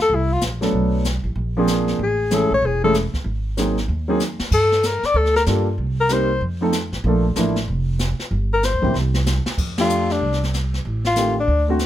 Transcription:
0.02 alto saxophone A4
0.10 upright bass C2, brush sweep
0.15 alto saxophone E4
0.33 alto saxophone F4
0.41 upright bass A#1, snare, hi-hat pedal
0.61 grand piano F#3 A3 B3 D4 A4, snare
0.72 upright bass B1, brush sweep
1.04 snare, hi-hat pedal
1.24 upright bass A1
1.36 upright bass A#1, brush sweep
1.57 grand piano F3 A#3 C4 D4 G#4
1.67 snare, hi-hat pedal
1.88 snare
1.99 upright bass A1, brush sweep
2.03 alto saxophone G#4
2.31 grand piano E3 G#3 A3 C#4 G#4, alto saxophone A4, snare, hi-hat pedal
2.51 upright bass A#1, alto saxophone C#5
2.62 upright bass E1, brush sweep
2.66 alto saxophone G#4
2.84 grand piano E3 G#3 A3 C#4 G#4, alto saxophone A4
2.94 snare, hi-hat pedal
3.13 muted upright bass stroke, kick, snare
3.24 upright bass G#1, brush sweep
3.57 grand piano F#3 A#3 C4 D#4 G#4, snare, hi-hat pedal
3.77 snare
3.88 upright bass D#2, brush sweep
4.08 grand piano F#3 A#3 C4 D#4 G#4
4.20 snare, hi-hat pedal
4.39 muted upright bass stroke, snare
4.51 upright bass G2, alto saxophone A4, brush sweep, kick, crash
4.72 snare
4.83 alto saxophone A#4, snare, hi-hat pedal
5.03 alto saxophone D5, muted upright bass stroke, snare
5.14 upright bass D2, alto saxophone A4, brush sweep
5.25 snare
5.36 alto saxophone A#4, snare
5.46 upright bass G2, grand piano G3 A#3 D4 F4 A4, snare, hi-hat pedal
5.78 upright bass C2, brush sweep
6.00 alto saxophone A#4
6.09 grand piano G3 A#3 C4 D#4 A#4, alto saxophone C5, snare, hi-hat pedal
6.41 upright bass F2, brush sweep
6.61 grand piano F3 A3 C4 D#4 A4
6.72 snare, hi-hat pedal
6.92 upright bass A1, snare
7.04 upright bass A#1, grand piano F3 A3 A#3 D4, brush sweep
7.08 grand piano A4
7.36 upright bass A1, grand piano F3 A3 A#3 D4 E4, snare, hi-hat pedal
7.56 snare
7.68 upright bass F1, brush sweep
7.99 snare, hi-hat pedal
8.19 muted upright bass stroke, snare
8.31 upright bass G1, brush sweep
8.53 alto saxophone A#4
8.63 alto saxophone C5, snare, hi-hat pedal
8.73 upright bass D2
8.82 upright bass A#1, grand piano E3 G3 A#3 C4 G4, kick
8.94 upright bass C2, snare
9.14 snare
9.26 snare, hi-hat pedal
9.46 muted upright bass stroke, snare
9.58 upright bass F2, brush sweep, kick, crash
9.78 grand piano F3 A3 D4 G4, alto saxophone F4, snare, ride
9.89 hi-hat pedal
10.10 alto saxophone D4, snare
10.20 upright bass C2, brush sweep
10.32 snare
10.43 snare
10.54 snare, hi-hat pedal
10.74 snare
10.85 upright bass A1, brush sweep
11.05 alto saxophone F4, snare
11.16 grand piano D#3 A3 C4 G4, snare, hi-hat pedal
11.40 alto saxophone D4
11.48 upright bass D2, brush sweep
11.68 grand piano D3 A3 C4 F#4
11.79 snare, hi-hat pedal

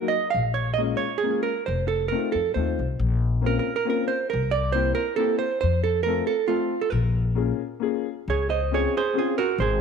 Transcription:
Already playing: upright piano F#3 A#3 D#4 F#4, hollow-body jazz guitar A#4
0.08 hollow-body jazz guitar D#5
0.30 hollow-body jazz guitar F5
0.34 upright bass A#1
0.54 hollow-body jazz guitar C#5
0.74 hollow-body jazz guitar D#5
0.78 upright piano G#3 A#3 C#4 F4
0.97 hollow-body jazz guitar C#5
1.18 hollow-body jazz guitar G#4
1.23 upright piano G#3 A#3 C#4 F4
1.43 hollow-body jazz guitar A#4
1.66 upright bass F1, hollow-body jazz guitar C5
1.88 hollow-body jazz guitar A4
2.08 upright piano A3 C4 D#4, hollow-body jazz guitar A#4
2.14 upright piano F4
2.32 upright bass F2, hollow-body jazz guitar A4
2.54 upright bass D#2, upright piano A3 C4 D#4 F4, hollow-body jazz guitar C5
2.79 upright bass C2
2.99 upright bass A#1
3.41 upright piano A#3 C4 C#4 F4
3.46 hollow-body jazz guitar A#4
3.59 hollow-body jazz guitar A#4
3.76 hollow-body jazz guitar A#4
3.85 upright piano A#3 C4 C#4 F4
3.90 hollow-body jazz guitar A#4
4.08 hollow-body jazz guitar C5
4.30 upright bass C2, hollow-body jazz guitar A#4
4.51 hollow-body jazz guitar D5
4.72 upright piano A#3 C4 E4 G4, hollow-body jazz guitar C5
4.95 hollow-body jazz guitar A#4
5.16 upright piano A#3 C4 E4 G4, hollow-body jazz guitar A4
5.39 hollow-body jazz guitar C5
5.61 upright bass F2, hollow-body jazz guitar C5
5.84 hollow-body jazz guitar A4
6.03 upright piano A3, hollow-body jazz guitar A#4
6.07 upright piano C4 F4 A4
6.27 hollow-body jazz guitar A4
6.48 upright piano A3 C4 F4 A4, hollow-body jazz guitar F4
6.81 hollow-body jazz guitar A4
6.90 upright bass A#1, hollow-body jazz guitar A#4
7.35 upright piano A#3 C#4 F4 G#4
7.80 upright piano A#3 C#4 F4 G#4
8.28 upright bass C#2, hollow-body jazz guitar G#4 C#5
8.50 hollow-body jazz guitar C5 D#5
8.71 upright piano C4 C#4 F4 G#4, hollow-body jazz guitar G#4 C#5
8.97 hollow-body jazz guitar G#4 C5
9.14 upright piano C4 C#4 F4 G#4
9.18 hollow-body jazz guitar F4 G#4
9.38 hollow-body jazz guitar F#4 A#4
9.58 upright bass G#1, hollow-body jazz guitar G#4 C5

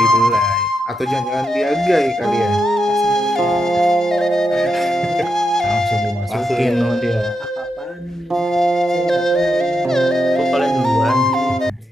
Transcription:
Already playing: dizi C6
0.31 dizi C6
1.06 dizi G#5
1.25 dizi G#5
1.44 dizi D#5 F5
1.63 dizi F5
2.22 hammered dulcimer G#3, dizi G#5
2.58 dizi A#5
2.77 dizi G#5
3.36 hammered dulcimer F3, dizi F5
4.11 dizi D#5
4.18 dizi C5 D#5
4.30 dizi D#5
4.49 dizi D#5
4.67 dizi F5
5.23 dizi G#5
5.60 dizi F5
6.36 dizi F5
6.73 dizi C5
8.30 hammered dulcimer F3, dizi F5
9.09 dizi C5
9.35 dizi D#5
9.61 dizi F5
9.85 hammered dulcimer C3, dizi C5
10.11 dizi D#5
10.36 dizi F5
10.59 dizi G#5
10.85 dizi A#5
11.09 dizi C6
11.34 dizi F5
11.60 dizi D#5

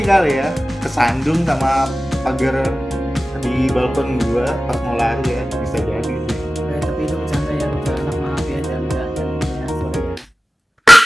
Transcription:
Already playing: fingered electric bass G#1, upright piano D#3 G#3 A#3 C4 F#4 G#4 A#4 F#5 G#5, string section D#4 C5 G#5
0.04 kick, snare, closed hi-hat
0.29 upright piano C4 C5, snare, closed hi-hat
0.43 snare
0.57 fingered electric bass G#1, kick, closed hi-hat
0.69 snare
0.82 snare, closed hi-hat
1.08 fingered electric bass G#1, kick, snare, closed hi-hat
1.21 snare
1.35 fingered electric bass C2, snare, closed hi-hat
1.48 snare
1.60 fingered electric bass C#2, upright piano G#2 C#4 F4 C5, string section C#3 C4 F4, kick, closed hi-hat, crash
1.86 upright piano C#4 F4 C5, closed hi-hat
2.12 fingered electric bass C#2, upright piano C#4 F4 C#5, kick, snare, closed hi-hat, tambourine
2.38 upright piano C#4 F4 A#4, closed hi-hat
2.64 upright piano C#4 F4 A#4, kick, closed hi-hat
2.90 fingered electric bass C#2, upright piano C#4 F4 C5, closed hi-hat
3.16 upright piano C#4 F4 G#4, kick, snare, closed hi-hat, tambourine
3.43 fingered electric bass C2, upright piano C#4 F4 C#5, closed hi-hat
3.56 floor tom
3.68 fingered electric bass C#2, upright piano G#2 C#4 F4 G#4, string section C#4, kick, closed hi-hat
3.94 upright piano C#4 F4 A#4, closed hi-hat
4.21 fingered electric bass C#2, upright piano C#4 F4 C#5, kick, snare, closed hi-hat, tambourine
4.46 upright piano C#4 F4 C5 A#5, closed hi-hat
4.72 upright piano C#4 F4 C#5 G#5, kick, closed hi-hat
4.99 fingered electric bass C#2, upright piano C#4 F4 G#4 G#5, closed hi-hat
5.25 fingered electric bass C2, upright piano C#4 F4 C5 F5, kick, snare, closed hi-hat, tambourine
5.51 fingered electric bass C#2, upright piano C#4 F4 C5 D#5, closed hi-hat
5.64 floor tom
5.77 fingered electric bass D#2, upright piano A#2 D#4 F#4 A#4, string section D#3 A#3 F#4, kick, closed hi-hat
6.03 upright piano D#4 F#4 C5, closed hi-hat
6.29 fingered electric bass D#2, upright piano D#4 F#4 A#4, kick, snare, closed hi-hat, tambourine
6.55 upright piano D#4 F#4 A#4, closed hi-hat
6.81 upright piano D#4 F#4 C5, kick, closed hi-hat
7.08 fingered electric bass D#2, upright piano D#4 F#4 A#4, closed hi-hat
7.33 upright piano D#4 F#4 C#5, kick, snare, closed hi-hat, tambourine
7.60 fingered electric bass C#2, upright piano D#4 F#4 G#4, closed hi-hat
7.73 floor tom
7.85 fingered electric bass D#2, upright piano A#2 D#4 F#4 A#4, kick, closed hi-hat
8.11 upright piano D#4 F#4 A#4, closed hi-hat, floor tom
8.37 fingered electric bass D#2, upright piano D#4 F#4 A#4, kick, snare, closed hi-hat, tambourine
8.63 upright piano D#4 F#4 C5, closed hi-hat
8.89 upright piano D#4 F#4 C5, kick, closed hi-hat
9.15 fingered electric bass D#2, upright piano D#4 F#4 A#4 D#5, closed hi-hat
9.41 fingered electric bass C#2, upright piano D#4 F#4 A#4 F#5, kick, snare, closed hi-hat, tambourine
9.67 fingered electric bass D#2, upright piano D#4 F#4 A#4 A#5, closed hi-hat
9.81 floor tom
9.93 fingered electric bass F2, string section C#3 A#3 G#4, upright piano F3 C#4 G#4 A#4, kick, closed hi-hat

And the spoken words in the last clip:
kali ya kesandung sama pagar di balkon gua pas mau lari ya bisa jadi sih. Nggak, tapi itu bercanda ya kuntilanak maaf ya jangan bercanda jangan ini ya sorry ya.